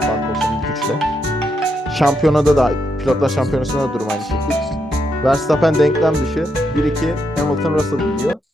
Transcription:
Already playing: B3 D4 E4 F#4 G4 A4 B4
0.01 D2 D3 F#5, shaker
0.22 E4
0.35 B5
0.41 A5, shaker
0.62 D3
0.82 G4 B5, shaker
1.01 D2 A5
1.23 A1 F#4, shaker
1.42 G5
1.58 G5
1.62 F#5, shaker
1.76 shaker
1.86 A1 D4
2.04 D5, shaker
2.26 A1
2.36 shaker
2.46 G1 G2, shaker
2.57 shaker
2.67 A4
3.08 G2, shaker
3.28 C#5, shaker
3.48 G1
3.68 D2 B3, shaker
3.79 shaker
3.99 shaker
4.09 G5, shaker
4.21 shaker
4.30 D2 G3
4.41 shaker
4.50 E5 G5, shaker
4.71 D2
4.91 D2 D3, shaker
5.12 F#4
5.32 D3 E4, shaker
5.53 A1 D4
5.74 F#4 B4, shaker
5.94 D4 A4
6.14 D2 A4, shaker
6.24 shaker
6.45 shaker
6.55 A1 A3 B4, shaker
6.75 A1 A4
6.96 D3, shaker
7.17 A4, shaker
7.37 G1 G2, shaker
7.58 B4
7.78 G2 A4, shaker
7.99 D2 G3 G4
8.19 E5, shaker
8.30 B4

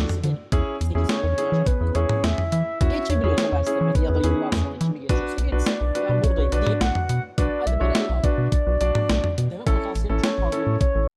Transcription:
Already playing: D4 F#4 A4 D5
0.09 mid tom
0.24 D3, closed hi-hat
0.52 E2 C#4 E4 G#4, kick, closed hi-hat
0.81 E2, closed hi-hat
0.95 E2 C#4 E4 G#4
1.09 C#5, snare, closed hi-hat
1.24 E2
1.38 C#4 E4 G#4, closed hi-hat
1.52 E3
1.66 B4, kick, closed hi-hat
1.81 E2 E4 G#4
1.95 E2 C#4 E4 G#4 C#5, closed hi-hat
2.09 mid tom
2.24 E2 E5, snare, closed hi-hat
2.38 mid tom
2.52 E3 E5, closed hi-hat
2.81 E2 C#4 E4 F#4 E5, kick, closed hi-hat
3.09 E2 C#5, closed hi-hat
3.24 E2 C#4 E4 G#4
3.38 snare, closed hi-hat
3.52 E2
3.67 C#4 E4 G#4 C#5, closed hi-hat
3.81 E3
3.95 B4, kick, closed hi-hat
4.09 E2 E4 G#4
4.24 E2 C#4 E4 G#4, closed hi-hat
4.52 E2, snare, closed hi-hat, mid tom
4.81 E3, closed hi-hat
5.09 B1 D4 F#4 B4, kick, closed hi-hat
5.38 B1, closed hi-hat
5.52 B1 D4 F#4 B4
5.66 D5, snare, closed hi-hat
5.81 B1
5.95 D4 F#4 B4, closed hi-hat
6.09 B2
6.24 C#5, kick, closed hi-hat
6.38 B1 F#4 B4
6.52 B1 D4 F#4 B4 D5, closed hi-hat
6.67 mid tom
6.81 B1 F#5, snare, closed hi-hat
6.95 mid tom
7.09 B2 F#5, closed hi-hat
7.38 B1 D4 F#4 B4 D5, kick, closed hi-hat
7.66 B1 E5, closed hi-hat
7.81 B1 D4 F#4 C#5
7.95 snare, closed hi-hat
8.09 B1
8.24 D4 F#4 B4 D5, kick, closed hi-hat
8.38 B2
8.52 D5, kick, closed hi-hat
8.67 B1 F#4 B4
8.81 B1 D4 F#4 D5, closed hi-hat
8.95 mid tom
9.09 B1, snare, closed hi-hat
9.24 mid tom
9.38 B2, closed hi-hat
9.67 A1 C#4 E4 A4, kick, closed hi-hat
9.95 A1, closed hi-hat
10.09 A1 C#4 E4 A4
10.24 C#5, snare, closed hi-hat
10.38 A1
10.52 C#4 E4 A4, closed hi-hat
10.67 A2
10.81 C#5, kick, closed hi-hat
10.95 A1 E4 A4

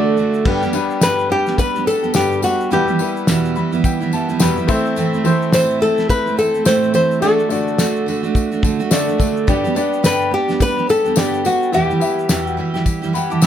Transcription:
Already playing: D3 A3 D4 F#4 D5
0.17 D3 A3 D4 F#4, shaker
0.34 shaker
0.45 G2 D3 G3 B3 D4 G4 B4, kick, crash
0.62 G3 B3 D4 G4, shaker
0.72 G3 B3 D4 B4, tambourine
0.77 G4
0.90 shaker
1.01 G2 D3 G3 B3 D4 G4 B4, snare, tambourine, shaker
1.19 shaker
1.30 G3 B3 D4 G4
1.46 G3 B3 D4 G4, snare, shaker
1.58 B4, kick, tambourine, shaker
1.75 G3 B3 D4 G4, shaker
1.86 G3 B3 D4 G4 A4, tambourine
2.03 G3 B3 D4 G4, shaker
2.14 G2 D3 G3 B3 D4 G4 B4, snare, tambourine, shaker
2.32 shaker
2.42 G3 B3 D4 F#4 G4, tambourine
2.60 shaker
2.70 E2 B2 E3 G3 B3 E4 G4 B4, tambourine, shaker
2.88 E3 G3 B3 E4, shaker
2.99 E3 G3 B3 E4 B4, tambourine
3.17 shaker
3.27 E2 B2 E3 G3 B3 E4, snare, tambourine, shaker
3.45 shaker
3.56 E3 G3 B3 E4 B5, shaker
3.72 E3 G3 B3 E4, shaker
3.84 G5, kick, tambourine, shaker
4.00 E3 G3 B3 E4, shaker
4.12 E3 G3 B3 E4 A5, tambourine
4.29 E3 G3 B3 E4, shaker
4.39 E2 B2 E3 G3 B3 E4 B4 G5, snare, tambourine, shaker
4.57 E3 G3 B3 E4, shaker
4.67 E3 A3 C4 E4 C5 E5, kick, tambourine, shaker
4.85 shaker
4.96 A2 E3 A3 C4 E4, tambourine, shaker
5.13 A3 C4 E4, shaker
5.24 E3 A3 C4 E4 C5, tambourine
5.42 shaker
5.52 A2 E3 A3 C4 E4 C5, snare, tambourine, shaker
5.70 shaker
5.80 E3 A3 C4 E4 A4, tambourine
5.98 A3 C4 E4, snare, shaker
6.09 B4, kick, tambourine, shaker
6.26 A3 C4 E4, shaker
6.37 E3 A3 C4 E4 A4, tambourine, shaker
6.54 A3 C4 E4, shaker
6.65 A2 E3 A3 C4 E4 C5, snare, tambourine, shaker
6.83 shaker
6.93 E3 A3 C4 E4 C5, tambourine
7.11 shaker
7.21 D3 A3 D4 F#4 A4 D5, tambourine, shaker
7.39 A3 D4 F#4, shaker
7.49 D3 A3 D4 F#4 D5, tambourine, shaker
7.53 F#4
7.68 shaker
7.78 D3 A3 D4 F#4, snare, tambourine, shaker
7.96 shaker
8.06 D3 A3 D4 F#4, tambourine
8.23 A3 D4 F#4, shaker
8.35 kick, tambourine, shaker
8.52 A3 D4 F#4, shaker
8.63 D3 A3 D4 F#4, kick, tambourine
8.80 A3 D4 F#4, shaker
8.91 D3 A3 D4 F#4 D5, snare, tambourine, shaker
9.07 A3 D4 F#4, shaker
9.18 D3 A3 D4 F#4, kick, tambourine
9.37 shaker
9.47 G2 D3 G3 B3 D4 G4 D5, kick, tambourine, shaker
9.64 G3 B3 D4 G4, shaker
9.75 G3 B3 D4 G4 D5, tambourine
9.93 shaker
10.03 G2 D3 G3 B3 D4 G4 B4, snare, tambourine, shaker
10.21 shaker
10.31 G3 B3 D4 G4
10.48 G3 B3 D4 G4, snare, shaker
10.60 B4, kick, tambourine, shaker
10.77 G3 B3 D4 G4, shaker
10.87 G3 B3 D4 G4 A4, tambourine, shaker
11.05 G3 B3 D4 G4, shaker
11.15 G2 D3 G3 B3 D4 G4 D5, snare, tambourine, shaker
11.34 shaker
11.45 G3 B3 D4 F#4 G4, tambourine, shaker
11.62 shaker
11.71 E2 B2 E3 G3 B3 E4 G4 E5, tambourine, shaker
11.90 E3 G3 E4 G4, shaker
11.99 E3 G3 B3 E4 G4 E5, tambourine
12.04 G4
12.19 shaker
12.29 E2 B2 E3 G3 E4 G4, snare, tambourine, shaker
12.46 F#4, shaker
12.57 E3 G3 E4 G4
12.74 E3 G3 E4 G4, snare, shaker
12.86 kick, tambourine, shaker
13.02 E3 G3 E4 G4, shaker
13.13 E3 G3 E4 G4 F#5 B5, tambourine
13.30 E3 G3 E4 G4 A5 D6, shaker
13.41 E2 B2 E3 G3 E4 B5 E6, snare, tambourine, shaker

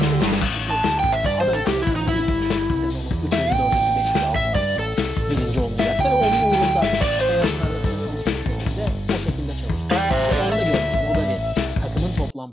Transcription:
Already playing: D2 D3
0.01 snare
0.21 G1 G2, snare
0.32 snare
0.41 A1, kick, crash
0.71 A5
0.83 D2, snare, open hi-hat
0.99 G5
1.04 A1, kick
1.12 E5
1.24 G2 D5, kick, open hi-hat
1.41 C5
1.46 A1
1.53 A4
1.66 C2 G4, snare, open hi-hat
1.82 E4
1.87 A1, kick
1.95 D#4
2.07 E4, kick, open hi-hat
2.28 G1, kick
2.40 snare
2.49 snare, open hi-hat
2.70 C2, kick
2.90 open hi-hat
3.11 E2, kick
3.31 E5, snare, open hi-hat
3.52 A1 G5, kick
3.72 A1, kick, open hi-hat
4.05 snare
4.14 D2, snare, open hi-hat
4.35 A1 E5, kick
4.55 G2 D5, kick, open hi-hat
4.76 A1 A4
4.97 C2, snare, open hi-hat
5.17 A1, kick
5.29 snare
5.37 kick, open hi-hat
5.57 G1, kick
5.78 E5, snare, open hi-hat
5.99 D2 G5, kick
6.20 A1, snare
6.31 snare
6.41 D2
6.52 snare
6.62 snare
6.82 G1 E5, snare
6.93 snare
7.01 A1 D5, kick, open hi-hat, crash
7.21 C5
7.42 D2 A4, snare, open hi-hat
7.63 A1, kick
7.84 G2, kick, open hi-hat
8.05 A1
8.25 C2, snare, open hi-hat
8.46 A1, kick
8.58 snare
8.66 kick, open hi-hat
8.87 G1, kick
9.08 snare, open hi-hat
9.28 C2, kick
9.49 open hi-hat
9.70 E2, kick
9.90 D5 G5, snare, open hi-hat
10.10 A1 C5 E5, kick
10.22 snare
10.31 A1 A4 D5, kick, open hi-hat
10.52 E5
10.64 snare
10.73 D2, snare, open hi-hat
10.94 A1, kick
11.15 G2, kick, open hi-hat
11.36 A1
11.56 C2, snare, open hi-hat
11.76 A1, kick
11.97 kick, open hi-hat
12.17 G1, kick

